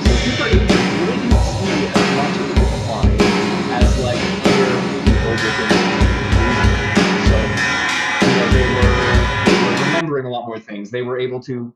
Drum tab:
CC |x---------------|----------------|----------------|----------------|
RD |----------------|----------------|x-x-x-x-x-x-x-x-|x-x-x-x-x-x-x-x-|
HH |----o---o---o---|o---o---o---o---|----------------|----------------|
SD |----o-----o-o---|----o-----o-o---|----o----o--o---|----o----o--o---|
BD |o--o----o-------|o--o----o-------|o-----o-o-o---o-|------o-o-o-----|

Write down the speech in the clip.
So super agers really didn't see as much of a decline as like other people within that same age bracket. So you know they were they were remembering a lot more things they were able to